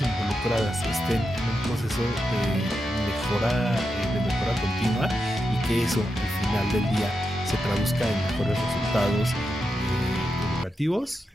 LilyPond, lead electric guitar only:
\new Staff \with { instrumentName = "Lead electric guitar" } { \time 4/4 \key b \dorian \tempo 4 = 113 fis''8 gis''8 fis''8 fis''4 r4. | e''8. d''4~ d''16 b'4 e''4 | fis''8 gis''8 fis''8 fis''4 r4. | gis''8. fis''4~ fis''16 d''4 e''8 e''8~ |
e''4. r2 r8 | }